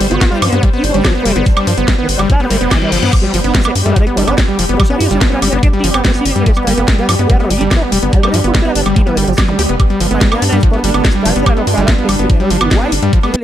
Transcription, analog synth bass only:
0.00 0.08 G1 medium
0.11 0.18 G1 medium
0.42 0.49 G2 medium
0.53 0.60 G2 medium
0.84 0.91 G1 loud
0.94 1.02 G1 medium
1.25 1.33 F1 loud
1.36 1.43 G1 medium
1.67 1.74 G2 loud
1.78 1.85 G1 medium
2.09 2.16 G1 medium
2.19 2.27 G1 medium
2.51 2.58 G1 loud
2.61 2.68 F1 medium
2.92 2.99 G1 medium
3.03 3.10 G2 medium
3.34 3.41 G1 medium
3.44 3.52 G1 medium
3.75 3.83 G2 medium
3.86 3.93 G2 medium
4.17 4.24 G1 loud
4.28 4.35 G1 medium
4.59 4.66 F1 medium
4.69 4.77 G1 medium
5.00 5.08 G2 loud
5.11 5.18 G1 medium
5.42 5.49 G1 medium
5.53 5.60 G1 medium
5.84 5.91 G1 loud
5.94 6.02 G1 medium
6.25 6.33 G1 medium
6.36 6.43 G2 medium
6.67 6.74 G1 medium
6.78 6.85 G1 medium
7.09 7.16 G2 medium
7.19 7.27 G2 medium
7.50 7.58 G1 loud
7.61 7.68 G1 medium
7.92 7.99 F1 medium
8.03 8.10 G1 medium
8.34 8.41 G2 medium
8.44 8.52 G1 medium
8.75 8.83 G1 medium
8.86 8.93 G1 medium
9.17 9.24 G1 loud
9.28 9.35 G1 medium
9.59 9.66 D2 medium
9.69 9.77 F1 medium
10.00 10.08 G1 loud
10.11 10.18 G1 medium
10.42 10.49 G2 medium
10.53 10.60 G2 medium
10.84 10.91 G1 loud
10.94 11.02 G1 medium
11.25 11.33 F1 medium
11.36 11.43 G1 medium
11.67 11.74 G2 loud
11.78 11.85 G1 medium
12.09 12.16 G1 medium
12.19 12.27 G1 medium
12.50 12.58 G1 loud
12.61 12.68 G1 medium
12.92 12.99 G1 medium
13.03 13.10 G2 medium

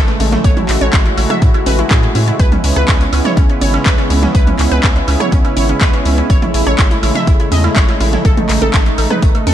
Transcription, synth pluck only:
0.08 0.15 A3 medium
0.20 0.27 A3 medium
0.33 0.39 A3 medium
0.44 0.51 C#5 loud
0.57 0.63 E4 medium
0.69 0.76 E4 medium
0.81 0.88 C#5 loud
0.93 1.00 E4 medium
1.06 1.12 E4 medium
1.18 1.24 E4 medium
1.30 1.37 E5 medium
1.42 1.49 E4 medium
1.54 1.61 E4 medium
1.66 1.73 B4 medium
1.79 1.85 E4 medium
1.91 1.98 G#4 medium
2.03 2.10 E4 medium
2.15 2.22 E4 medium
2.28 2.34 E4 medium
2.40 2.46 B4 loud
2.52 2.59 C#4 medium
2.64 2.71 C#4 medium
2.76 2.83 B4 medium
2.88 2.95 C#4 medium
3.01 3.07 C#4 medium
3.13 3.20 C#4 medium
3.25 3.32 C#5 medium
3.37 3.44 C#4 medium
3.50 3.56 C#4 medium
3.62 3.68 C#5 medium
3.74 3.81 C#4 medium
3.86 3.93 B4 loud
3.98 4.05 C#4 medium
4.10 4.17 C#4 medium
4.23 4.29 C#4 medium
4.35 4.42 B4 loud
4.47 4.54 C#4 medium
4.59 4.66 C#4 medium
4.72 4.78 B4 loud
4.83 4.90 C#4 medium
4.96 5.02 C#4 medium
5.08 5.15 C#4 medium
5.20 5.27 C#5 medium
5.32 5.39 C#4 medium
5.45 5.51 C#4 medium
5.57 5.64 C#5 medium
5.69 5.76 C#4 medium
5.81 5.88 B4 loud
5.94 6.00 C#4 medium
6.05 6.12 C#4 medium
6.18 6.24 C#4 medium
6.30 6.37 C#5 loud
6.42 6.49 E4 medium
6.54 6.61 E4 medium
6.67 6.73 C#5 loud
6.79 6.85 E4 medium
6.91 6.98 E4 medium
7.03 7.10 E4 medium
7.15 7.22 E5 medium
7.27 7.34 E4 medium
7.40 7.46 E4 medium
7.52 7.59 D#5 medium
7.64 7.71 E4 medium
7.76 7.83 C#5 loud
7.89 7.95 E4 medium
8.01 8.07 E4 medium
8.13 8.20 E4 medium
8.25 8.32 A4 medium
8.37 8.44 A3 medium
8.49 8.56 A3 medium
8.62 8.68 A4 medium
8.74 8.81 A3 medium
8.86 8.93 A3 medium
8.98 9.05 A3 medium
9.10 9.17 B4 medium
9.22 9.29 A3 medium
9.35 9.41 A3 medium
9.47 9.53 A4 medium

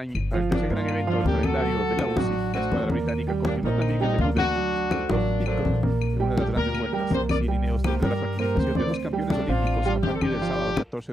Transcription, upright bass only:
0.15 0.66 G1 medium
0.70 1.21 G2 medium
1.24 2.11 D2 medium
2.16 2.68 A1 medium
2.71 3.57 D#2 medium
3.63 4.14 A#1 medium
4.18 5.04 D2 medium
5.10 5.61 A1 medium
5.65 6.50 A#1 medium
6.56 7.07 D2 medium
7.10 7.96 C2 medium
8.02 8.53 G2 medium
8.56 9.42 D2 medium
9.48 9.99 A1 medium
10.03 10.84 G1 medium

